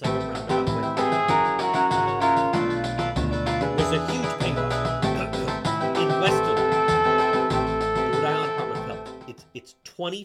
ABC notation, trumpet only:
X:1
M:4/4
L:1/8
Q:1/4=96
K:Am
V:1 name="Trumpet"
z2 E ^G2 ^F2 =F- | F z6 z | z2 E G A4 | A6- A z |]